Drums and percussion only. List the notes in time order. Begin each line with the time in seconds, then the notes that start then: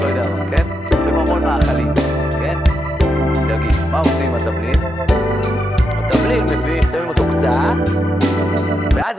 0.23 closed hi-hat
0.57 kick, closed hi-hat
0.92 kick, closed hi-hat
1.26 closed hi-hat
1.61 kick, snare, closed hi-hat
1.96 snare, closed hi-hat
2.31 closed hi-hat
2.66 kick, closed hi-hat
3.01 kick, closed hi-hat
3.35 closed hi-hat
3.69 kick, snare, closed hi-hat
4.04 snare, closed hi-hat
4.39 closed hi-hat
4.74 kick, closed hi-hat
5.08 kick, closed hi-hat, tambourine
5.43 closed hi-hat, tambourine
5.78 kick, closed hi-hat
6.11 snare, closed hi-hat, tambourine
6.48 closed hi-hat, tambourine
6.82 kick, closed hi-hat
7.16 kick, closed hi-hat, tambourine
7.52 closed hi-hat, tambourine
7.86 closed hi-hat
8.21 snare, closed hi-hat, tambourine
8.57 closed hi-hat, tambourine
8.91 kick, closed hi-hat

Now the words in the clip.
לא יודע מה, כן? אוכלים המון מאכלים, כן? דגים. מה עושים עם התבלין? התבלין מביא, שמים אותו קצת, ואז